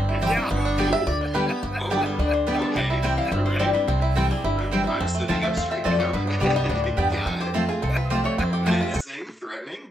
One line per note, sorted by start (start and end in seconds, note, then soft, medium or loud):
0.00 0.36 G1 medium
0.00 0.48 G2 loud
0.00 1.21 G3 medium
0.00 0.34 C4 medium
0.00 0.54 E4 medium
0.00 0.22 G4 medium
0.09 0.48 E4 medium
0.22 0.36 E3 medium
0.22 0.36 G3 medium
0.22 0.31 C4 medium
0.22 0.36 C4 medium
0.22 0.31 E4 loud
0.22 0.35 E4 loud
0.22 0.78 G4 medium
0.22 0.31 C5 loud
0.22 0.31 G5 loud
0.36 0.50 C4 medium
0.36 0.51 C4 medium
0.36 0.50 E4 medium
0.50 0.93 G1 loud
0.50 1.04 G2 loud
0.50 0.90 B3 medium
0.50 1.45 D4 medium
0.65 0.92 D4 medium
0.78 0.92 D3 medium
0.78 0.92 G3 medium
0.78 0.87 B3 loud
0.78 0.92 B3 medium
0.78 0.87 G4 loud
0.78 1.18 G4 medium
0.78 0.92 G4 medium
0.78 0.88 D5 loud
0.78 0.88 G5 loud
0.93 1.07 B3 medium
0.93 1.06 G4 medium
0.93 1.07 E5 loud
1.07 1.49 D2 medium
1.07 1.33 D3 medium
1.07 1.34 D5 loud
1.21 1.60 G3 medium
1.34 1.48 D3 medium
1.34 1.49 G3 medium
1.34 1.43 B3 medium
1.34 1.49 B3 medium
1.34 1.43 G4 medium
1.34 1.48 G4 loud
1.34 1.61 B4 medium
1.34 1.44 D5 medium
1.34 1.44 G5 loud
1.49 1.62 B3 medium
1.49 1.63 B3 medium
1.49 1.62 G4 medium
1.63 2.05 G1 medium
1.63 2.16 G2 loud
1.63 1.90 B3 medium
1.90 2.18 D3 medium
1.90 2.18 G3 loud
1.90 2.00 B3 medium
1.90 2.31 B3 medium
1.90 2.18 B3 medium
1.90 2.00 G4 medium
1.90 2.19 G4 medium
1.90 2.00 D5 medium
1.90 2.00 G5 loud
2.06 2.33 G3 medium
2.19 2.61 D2 medium
2.19 2.45 D3 medium
2.19 2.59 D4 medium
2.19 2.33 D5 medium
2.33 2.76 G3 medium
2.33 2.47 C5 medium
2.47 2.74 D3 medium
2.47 2.74 G3 medium
2.47 2.56 B3 loud
2.47 2.76 B3 medium
2.47 2.74 B3 loud
2.47 2.56 G4 medium
2.47 2.74 G4 medium
2.47 2.61 B4 medium
2.47 2.56 D5 medium
2.47 2.57 G5 loud
2.62 2.75 D4 medium
2.62 2.76 A4 loud
2.75 3.18 C2 medium
2.75 3.29 C3 loud
2.75 3.03 G3 medium
2.75 2.84 G4 medium
2.90 3.17 E4 medium
3.03 3.30 E3 medium
3.03 3.30 G3 medium
3.03 3.43 G3 medium
3.03 3.12 C4 medium
3.03 3.31 C4 loud
3.03 3.12 E4 medium
3.03 3.31 E4 medium
3.03 3.13 C5 medium
3.03 3.13 G5 loud
3.17 3.57 E4 medium
3.17 3.31 F5 loud
3.31 3.74 G1 medium
3.31 3.85 G2 medium
3.31 3.88 C4 medium
3.31 3.45 E5 medium
3.46 3.73 G3 medium
3.46 3.59 C5 loud
3.59 3.73 E3 medium
3.59 3.74 G3 medium
3.59 3.69 C4 medium
3.59 3.74 C4 medium
3.59 3.69 E4 loud
3.59 3.99 E4 soft
3.59 3.73 E4 medium
3.59 3.69 C5 medium
3.59 3.73 D5 loud
3.59 3.69 G5 loud
3.73 4.14 G3 medium
3.73 3.88 C4 soft
3.73 3.87 E4 medium
3.73 3.87 B4 loud
3.87 4.30 C2 medium
3.87 4.42 C3 loud
3.87 4.15 C4 medium
3.87 4.01 C5 medium
4.01 4.41 E4 medium
4.01 4.15 B4 medium
4.15 4.30 E3 loud
4.15 4.30 G3 medium
4.15 4.25 C4 medium
4.15 4.56 C4 medium
4.15 4.30 C4 loud
4.15 4.25 E4 loud
4.15 4.29 E4 medium
4.15 4.30 A4 medium
4.15 4.25 C5 loud
4.15 4.26 G5 loud
4.31 4.57 G3 medium
4.31 4.45 C4 medium
4.31 4.44 E4 medium
4.31 4.44 G#4 medium
4.44 4.87 G1 medium
4.44 4.98 G2 medium
4.44 4.84 E4 medium
4.44 4.71 G4 medium
4.59 4.98 G3 medium
4.71 4.86 E3 medium
4.71 4.86 G3 medium
4.71 4.81 C4 medium
4.71 4.99 C4 medium
4.71 4.87 C4 medium
4.71 4.81 E4 medium
4.71 4.85 E4 medium
4.71 4.82 C5 loud
4.71 4.82 G5 loud
4.86 5.01 C4 soft
4.86 5.00 E4 medium
4.86 5.01 E4 medium
5.00 5.22 F2 medium
5.00 5.54 F2 loud
5.00 5.40 C4 medium
5.00 5.27 A5 medium
5.15 5.42 A3 medium
5.28 5.53 D2 medium
5.28 5.55 F3 medium
5.28 5.56 A3 medium
5.28 5.38 C4 medium
5.28 5.56 C4 medium
5.28 5.38 F4 medium
5.28 5.69 F4 medium
5.28 5.56 F4 medium
5.28 5.38 C5 medium
5.28 5.43 G5 medium
5.28 5.38 A5 loud
5.43 5.82 A3 medium
5.43 5.57 E5 medium
5.57 5.81 E2 medium
5.57 6.11 C3 medium
5.57 5.97 C4 medium
5.57 5.71 F5 loud
5.71 6.11 F4 medium
5.71 5.84 E5 loud
5.84 6.09 F2 medium
5.84 5.99 F3 medium
5.84 6.14 A3 medium
5.84 5.99 A3 medium
5.84 5.94 C4 medium
5.84 6.00 C4 medium
5.84 5.94 F4 medium
5.84 5.99 F4 medium
5.84 5.94 C5 medium
5.84 5.99 D5 medium
5.84 5.94 A5 loud
6.00 6.13 C4 medium
6.00 6.14 C4 soft
6.00 6.13 F4 medium
6.00 6.13 C#5 loud
6.13 6.34 G2 medium
6.13 6.67 G2 loud
6.13 6.40 B3 medium
6.13 6.28 B4 medium
6.27 6.67 D4 medium
6.27 6.41 C5 medium
6.40 6.65 C2 medium
6.40 6.55 D3 medium
6.40 6.56 G3 medium
6.40 6.50 B3 medium
6.40 6.81 B3 medium
6.40 6.56 B3 medium
6.40 6.50 G4 loud
6.40 6.55 G4 loud
6.40 6.50 D5 medium
6.40 6.55 D5 medium
6.40 6.51 G5 loud
6.56 6.83 G3 medium
6.56 6.70 B3 soft
6.56 6.69 G4 medium
6.56 6.69 D#5 loud
6.69 6.93 D2 medium
6.69 6.97 A2 medium
6.69 7.09 D4 medium
6.69 6.84 D5 medium
6.84 7.23 G3 medium
6.84 6.98 C5 loud
6.97 7.21 E2 medium
6.97 7.25 G2 medium
6.97 7.06 B3 medium
6.97 7.26 B3 medium
6.97 7.07 G4 medium
6.97 7.13 B4 medium
6.97 7.07 D5 loud
6.97 7.07 G5 loud
7.12 7.26 D4 medium
7.12 7.26 G#4 medium
7.25 7.68 F2 medium
7.25 7.80 F2 loud
7.25 7.66 C4 medium
7.25 7.40 A4 medium
7.41 7.80 G4 medium
7.41 7.49 C5 medium
7.54 7.68 F3 medium
7.54 7.94 A3 medium
7.54 7.68 A3 medium
7.54 7.63 C4 loud
7.54 7.68 C4 loud
7.54 7.63 F4 loud
7.54 7.68 F4 loud
7.54 7.64 C5 loud
7.54 7.64 A5 loud
7.69 7.83 C4 medium
7.69 7.95 F4 medium
7.69 7.82 F4 medium
7.69 7.82 G#4 medium
7.82 8.25 C2 medium
7.82 8.36 C3 medium
7.82 8.22 C4 medium
7.82 7.97 A4 medium
7.96 8.36 F4 medium
7.96 8.11 B4 loud
8.10 8.37 F3 medium
8.10 8.37 A3 medium
8.10 8.19 C4 medium
8.10 8.38 C4 medium
8.10 8.19 F4 loud
8.10 8.38 F4 medium
8.10 8.50 G4 medium
8.10 8.20 C5 loud
8.10 8.25 C5 medium
8.10 8.20 A5 loud
8.24 8.63 A3 medium
8.24 8.38 C#5 loud
8.38 8.81 F2 loud
8.38 8.92 F2 loud
8.38 8.78 C4 medium
8.38 8.54 C5 medium
8.53 8.92 G4 medium
8.53 8.66 A4 loud
8.66 8.80 F3 loud
8.66 8.80 A3 loud
8.66 9.01 A3 medium
8.66 8.76 C4 loud
8.66 8.80 C4 loud
8.66 8.76 F4 medium
8.66 8.79 F4 medium
8.66 8.81 F4 medium
8.66 8.76 C5 medium
8.66 8.76 A5 loud
8.81 8.95 C4 medium
8.81 8.94 F4 medium
8.81 9.01 F4 medium
8.81 8.95 G4 loud
8.94 9.01 C2 medium
8.94 9.01 E2 medium
8.94 9.01 C4 medium
8.94 9.01 A4 medium